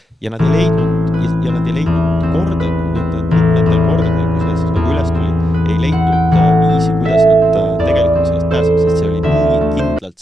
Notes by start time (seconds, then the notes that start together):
0.39 A1
0.78 C4
1.14 B4
1.49 C4
1.86 E2
2.23 C4
2.60 B4
2.96 C4
3.31 A1
3.66 E2
4.02 B4
4.41 C4
4.76 E2
5.15 C4
5.54 B4
5.92 C4 F#5
6.12 G5
6.31 A1 F#5
6.69 C4
7.05 A4 E5
7.42 C4
7.79 E2 D5
8.15 C4
8.51 A4 C5
8.87 C4
9.23 D2 E5
9.61 A3
9.79 C5